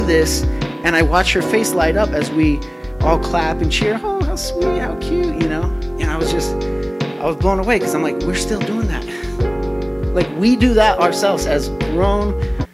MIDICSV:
0, 0, Header, 1, 5, 480
1, 0, Start_track
1, 0, Tempo, 800000
1, 1803, Time_signature, 4, 2, 24, 8
1, 7595, End_track
2, 0, Start_track
2, 0, Title_t, "Vibraphone"
2, 0, Program_c, 0, 11
2, 2526, Note_on_c, 0, 74, 67
2, 2651, Note_off_c, 0, 74, 0
2, 2665, Note_on_c, 0, 72, 77
2, 2762, Note_off_c, 0, 72, 0
2, 2767, Note_on_c, 0, 69, 81
2, 2892, Note_off_c, 0, 69, 0
2, 2903, Note_on_c, 0, 67, 68
2, 3595, Note_off_c, 0, 67, 0
2, 6364, Note_on_c, 0, 70, 68
2, 6490, Note_off_c, 0, 70, 0
2, 6496, Note_on_c, 0, 73, 78
2, 6597, Note_off_c, 0, 73, 0
2, 6600, Note_on_c, 0, 75, 78
2, 6728, Note_off_c, 0, 75, 0
2, 6737, Note_on_c, 0, 70, 68
2, 7432, Note_off_c, 0, 70, 0
2, 7595, End_track
3, 0, Start_track
3, 0, Title_t, "Upright piano"
3, 0, Program_c, 1, 0
3, 0, Control_c, 1, 64, 127
3, 0, Note_on_c, 1, 51, 84
3, 0, Note_on_c, 1, 59, 76
3, 0, Note_on_c, 1, 61, 80
3, 0, Note_on_c, 1, 66, 90
3, 756, Note_off_c, 1, 51, 0
3, 761, Note_off_c, 1, 59, 0
3, 767, Note_off_c, 1, 61, 0
3, 774, Note_off_c, 1, 66, 0
3, 831, Note_on_c, 1, 51, 71
3, 843, Note_on_c, 1, 59, 68
3, 855, Note_on_c, 1, 61, 71
3, 867, Note_on_c, 1, 66, 93
3, 1710, Note_off_c, 1, 51, 0
3, 1716, Note_off_c, 1, 59, 0
3, 1722, Note_off_c, 1, 61, 0
3, 1728, Note_off_c, 1, 66, 0
3, 1803, Note_on_c, 1, 53, 79
3, 1810, Control_c, 1, 64, 0
3, 1815, Note_on_c, 1, 57, 76
3, 1823, Note_on_c, 1, 60, 76
3, 1835, Note_on_c, 1, 66, 75
3, 1862, Note_off_c, 1, 66, 0
3, 1873, Note_on_c, 1, 67, 94
3, 1919, Control_c, 1, 64, 127
3, 2676, Note_off_c, 1, 53, 0
3, 2682, Note_off_c, 1, 57, 0
3, 2686, Note_off_c, 1, 60, 0
3, 2711, Note_off_c, 1, 67, 0
3, 2759, Note_on_c, 1, 53, 79
3, 2769, Note_on_c, 1, 57, 75
3, 2781, Note_on_c, 1, 60, 72
3, 2795, Note_on_c, 1, 65, 89
3, 3634, Note_off_c, 1, 53, 0
3, 3639, Note_off_c, 1, 57, 0
3, 3645, Note_off_c, 1, 60, 0
3, 3652, Note_off_c, 1, 65, 0
3, 3720, Note_on_c, 1, 54, 85
3, 3730, Control_c, 1, 64, 0
3, 3731, Note_on_c, 1, 58, 85
3, 3743, Note_on_c, 1, 61, 70
3, 3757, Note_on_c, 1, 68, 93
3, 3846, Control_c, 1, 64, 127
3, 4595, Note_off_c, 1, 54, 0
3, 4600, Note_off_c, 1, 58, 0
3, 4606, Note_off_c, 1, 61, 0
3, 4613, Note_off_c, 1, 68, 0
3, 4674, Note_on_c, 1, 54, 78
3, 4688, Note_on_c, 1, 58, 76
3, 4697, Note_on_c, 1, 61, 75
3, 4709, Note_on_c, 1, 65, 88
3, 5552, Note_off_c, 1, 54, 0
3, 5559, Note_off_c, 1, 58, 0
3, 5564, Note_off_c, 1, 61, 0
3, 5569, Note_off_c, 1, 65, 0
3, 5631, Note_on_c, 1, 54, 90
3, 5644, Note_on_c, 1, 58, 79
3, 5653, Note_on_c, 1, 61, 76
3, 5666, Note_on_c, 1, 68, 93
3, 6510, Note_off_c, 1, 54, 0
3, 6517, Note_off_c, 1, 58, 0
3, 6521, Note_off_c, 1, 61, 0
3, 6528, Note_off_c, 1, 68, 0
3, 6592, Note_on_c, 1, 54, 85
3, 6605, Note_on_c, 1, 58, 67
3, 6614, Note_on_c, 1, 61, 72
3, 6627, Note_on_c, 1, 68, 100
3, 7471, Note_off_c, 1, 54, 0
3, 7477, Note_off_c, 1, 58, 0
3, 7482, Note_off_c, 1, 61, 0
3, 7489, Note_off_c, 1, 68, 0
3, 7554, Note_on_c, 1, 51, 84
3, 7563, Note_on_c, 1, 59, 88
3, 7570, Control_c, 1, 64, 0
3, 7575, Note_on_c, 1, 61, 73
3, 7595, Note_off_c, 1, 51, 0
3, 7595, Note_off_c, 1, 59, 0
3, 7595, Note_off_c, 1, 61, 0
3, 7595, End_track
4, 0, Start_track
4, 0, Title_t, "Sub bass"
4, 0, Program_c, 2, 38
4, 0, Note_on_c, 2, 37, 108
4, 288, Note_off_c, 2, 37, 0
4, 499, Note_on_c, 2, 34, 47
4, 541, Note_off_c, 2, 34, 0
4, 606, Note_on_c, 2, 34, 99
4, 807, Note_off_c, 2, 34, 0
4, 1084, Note_on_c, 2, 35, 93
4, 1285, Note_off_c, 2, 35, 0
4, 1698, Note_on_c, 2, 29, 87
4, 1787, Note_off_c, 2, 29, 0
4, 1804, Note_on_c, 2, 31, 108
4, 2207, Note_off_c, 2, 31, 0
4, 2419, Note_on_c, 2, 29, 47
4, 2461, Note_off_c, 2, 29, 0
4, 2526, Note_on_c, 2, 29, 96
4, 2727, Note_off_c, 2, 29, 0
4, 2766, Note_on_c, 2, 31, 95
4, 2967, Note_off_c, 2, 31, 0
4, 3009, Note_on_c, 2, 31, 92
4, 3208, Note_off_c, 2, 31, 0
4, 3249, Note_on_c, 2, 28, 100
4, 3448, Note_off_c, 2, 28, 0
4, 3487, Note_on_c, 2, 29, 95
4, 3687, Note_off_c, 2, 29, 0
4, 3725, Note_on_c, 2, 32, 109
4, 4128, Note_off_c, 2, 32, 0
4, 4337, Note_on_c, 2, 29, 46
4, 4379, Note_off_c, 2, 29, 0
4, 4444, Note_on_c, 2, 29, 95
4, 4645, Note_off_c, 2, 29, 0
4, 4924, Note_on_c, 2, 30, 90
4, 5125, Note_off_c, 2, 30, 0
4, 5535, Note_on_c, 2, 30, 83
4, 5625, Note_off_c, 2, 30, 0
4, 5641, Note_on_c, 2, 32, 113
4, 6046, Note_off_c, 2, 32, 0
4, 6259, Note_on_c, 2, 30, 46
4, 6301, Note_off_c, 2, 30, 0
4, 6364, Note_on_c, 2, 30, 95
4, 6565, Note_off_c, 2, 30, 0
4, 6844, Note_on_c, 2, 32, 98
4, 7045, Note_off_c, 2, 32, 0
4, 7083, Note_on_c, 2, 32, 95
4, 7285, Note_off_c, 2, 32, 0
4, 7325, Note_on_c, 2, 36, 99
4, 7526, Note_off_c, 2, 36, 0
4, 7561, Note_on_c, 2, 37, 116
4, 7595, Note_off_c, 2, 37, 0
4, 7595, End_track
5, 0, Start_track
5, 0, Title_t, "Drums"
5, 18, Note_on_c, 9, 42, 35
5, 78, Note_off_c, 9, 42, 0
5, 132, Note_on_c, 9, 42, 66
5, 192, Note_off_c, 9, 42, 0
5, 260, Note_on_c, 9, 36, 90
5, 261, Note_on_c, 9, 42, 48
5, 320, Note_off_c, 9, 36, 0
5, 321, Note_off_c, 9, 42, 0
5, 368, Note_on_c, 9, 42, 80
5, 371, Note_on_c, 9, 38, 104
5, 428, Note_off_c, 9, 42, 0
5, 431, Note_off_c, 9, 38, 0
5, 606, Note_on_c, 9, 36, 92
5, 611, Note_on_c, 9, 42, 61
5, 666, Note_off_c, 9, 36, 0
5, 671, Note_off_c, 9, 42, 0
5, 741, Note_on_c, 9, 42, 49
5, 801, Note_off_c, 9, 42, 0
5, 849, Note_on_c, 9, 42, 66
5, 909, Note_off_c, 9, 42, 0
5, 1088, Note_on_c, 9, 42, 59
5, 1148, Note_off_c, 9, 42, 0
5, 1224, Note_on_c, 9, 42, 50
5, 1284, Note_off_c, 9, 42, 0
5, 1329, Note_on_c, 9, 38, 117
5, 1336, Note_on_c, 9, 42, 80
5, 1389, Note_off_c, 9, 38, 0
5, 1396, Note_off_c, 9, 42, 0
5, 1458, Note_on_c, 9, 36, 92
5, 1470, Note_on_c, 9, 42, 37
5, 1518, Note_off_c, 9, 36, 0
5, 1530, Note_off_c, 9, 42, 0
5, 1572, Note_on_c, 9, 42, 59
5, 1632, Note_off_c, 9, 42, 0
5, 1704, Note_on_c, 9, 42, 47
5, 1764, Note_off_c, 9, 42, 0
5, 1803, Note_on_c, 9, 36, 116
5, 1807, Note_on_c, 9, 42, 74
5, 1863, Note_off_c, 9, 36, 0
5, 1867, Note_off_c, 9, 42, 0
5, 1937, Note_on_c, 9, 42, 33
5, 1997, Note_off_c, 9, 42, 0
5, 2051, Note_on_c, 9, 42, 64
5, 2111, Note_off_c, 9, 42, 0
5, 2181, Note_on_c, 9, 36, 82
5, 2182, Note_on_c, 9, 42, 49
5, 2241, Note_off_c, 9, 36, 0
5, 2242, Note_off_c, 9, 42, 0
5, 2287, Note_on_c, 9, 42, 80
5, 2290, Note_on_c, 9, 38, 104
5, 2347, Note_off_c, 9, 42, 0
5, 2350, Note_off_c, 9, 38, 0
5, 2526, Note_on_c, 9, 36, 82
5, 2533, Note_on_c, 9, 42, 62
5, 2586, Note_off_c, 9, 36, 0
5, 2593, Note_off_c, 9, 42, 0
5, 2663, Note_on_c, 9, 42, 47
5, 2723, Note_off_c, 9, 42, 0
5, 2770, Note_on_c, 9, 42, 65
5, 2830, Note_off_c, 9, 42, 0
5, 3007, Note_on_c, 9, 42, 60
5, 3067, Note_off_c, 9, 42, 0
5, 3141, Note_on_c, 9, 42, 53
5, 3201, Note_off_c, 9, 42, 0
5, 3244, Note_on_c, 9, 38, 119
5, 3251, Note_on_c, 9, 42, 84
5, 3304, Note_off_c, 9, 38, 0
5, 3311, Note_off_c, 9, 42, 0
5, 3376, Note_on_c, 9, 36, 90
5, 3436, Note_off_c, 9, 36, 0
5, 3492, Note_on_c, 9, 42, 55
5, 3552, Note_off_c, 9, 42, 0
5, 3616, Note_on_c, 9, 36, 84
5, 3620, Note_on_c, 9, 42, 45
5, 3676, Note_off_c, 9, 36, 0
5, 3679, Note_off_c, 9, 42, 0
5, 3726, Note_on_c, 9, 42, 77
5, 3786, Note_off_c, 9, 42, 0
5, 3854, Note_on_c, 9, 42, 34
5, 3914, Note_off_c, 9, 42, 0
5, 3967, Note_on_c, 9, 42, 64
5, 4027, Note_off_c, 9, 42, 0
5, 4097, Note_on_c, 9, 42, 45
5, 4157, Note_off_c, 9, 42, 0
5, 4202, Note_on_c, 9, 42, 85
5, 4205, Note_on_c, 9, 38, 106
5, 4262, Note_off_c, 9, 42, 0
5, 4265, Note_off_c, 9, 38, 0
5, 4443, Note_on_c, 9, 36, 88
5, 4449, Note_on_c, 9, 42, 61
5, 4503, Note_off_c, 9, 36, 0
5, 4509, Note_off_c, 9, 42, 0
5, 4579, Note_on_c, 9, 42, 48
5, 4639, Note_off_c, 9, 42, 0
5, 4685, Note_on_c, 9, 42, 67
5, 4745, Note_off_c, 9, 42, 0
5, 4924, Note_on_c, 9, 42, 66
5, 4984, Note_off_c, 9, 42, 0
5, 5060, Note_on_c, 9, 42, 53
5, 5120, Note_off_c, 9, 42, 0
5, 5166, Note_on_c, 9, 38, 122
5, 5173, Note_on_c, 9, 42, 81
5, 5226, Note_off_c, 9, 38, 0
5, 5233, Note_off_c, 9, 42, 0
5, 5294, Note_on_c, 9, 36, 91
5, 5303, Note_on_c, 9, 42, 36
5, 5354, Note_off_c, 9, 36, 0
5, 5363, Note_off_c, 9, 42, 0
5, 5409, Note_on_c, 9, 42, 60
5, 5469, Note_off_c, 9, 42, 0
5, 5539, Note_on_c, 9, 42, 45
5, 5599, Note_off_c, 9, 42, 0
5, 5640, Note_on_c, 9, 36, 107
5, 5643, Note_on_c, 9, 42, 74
5, 5700, Note_off_c, 9, 36, 0
5, 5703, Note_off_c, 9, 42, 0
5, 5776, Note_on_c, 9, 42, 35
5, 5836, Note_off_c, 9, 42, 0
5, 5889, Note_on_c, 9, 42, 65
5, 5949, Note_off_c, 9, 42, 0
5, 6017, Note_on_c, 9, 36, 86
5, 6018, Note_on_c, 9, 42, 47
5, 6077, Note_off_c, 9, 36, 0
5, 6078, Note_off_c, 9, 42, 0
5, 6121, Note_on_c, 9, 42, 83
5, 6124, Note_on_c, 9, 38, 110
5, 6181, Note_off_c, 9, 42, 0
5, 6184, Note_off_c, 9, 38, 0
5, 6363, Note_on_c, 9, 36, 84
5, 6367, Note_on_c, 9, 42, 60
5, 6423, Note_off_c, 9, 36, 0
5, 6427, Note_off_c, 9, 42, 0
5, 6500, Note_on_c, 9, 42, 51
5, 6560, Note_off_c, 9, 42, 0
5, 6607, Note_on_c, 9, 42, 71
5, 6667, Note_off_c, 9, 42, 0
5, 6844, Note_on_c, 9, 42, 65
5, 6904, Note_off_c, 9, 42, 0
5, 6978, Note_on_c, 9, 42, 53
5, 7038, Note_off_c, 9, 42, 0
5, 7084, Note_on_c, 9, 38, 125
5, 7090, Note_on_c, 9, 42, 85
5, 7144, Note_off_c, 9, 38, 0
5, 7150, Note_off_c, 9, 42, 0
5, 7214, Note_on_c, 9, 36, 92
5, 7224, Note_on_c, 9, 42, 36
5, 7274, Note_off_c, 9, 36, 0
5, 7284, Note_off_c, 9, 42, 0
5, 7329, Note_on_c, 9, 42, 59
5, 7389, Note_off_c, 9, 42, 0
5, 7455, Note_on_c, 9, 36, 85
5, 7459, Note_on_c, 9, 42, 44
5, 7515, Note_off_c, 9, 36, 0
5, 7519, Note_off_c, 9, 42, 0
5, 7561, Note_on_c, 9, 36, 111
5, 7566, Note_on_c, 9, 42, 76
5, 7595, Note_off_c, 9, 36, 0
5, 7595, Note_off_c, 9, 42, 0
5, 7595, End_track
0, 0, End_of_file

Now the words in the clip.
this, and I watch her face light up as we all clap and cheer. Oh, how sweet, how cute, you know? And I was just, I was blown away because I'm like, we're still doing that. like, we do that ourselves as grown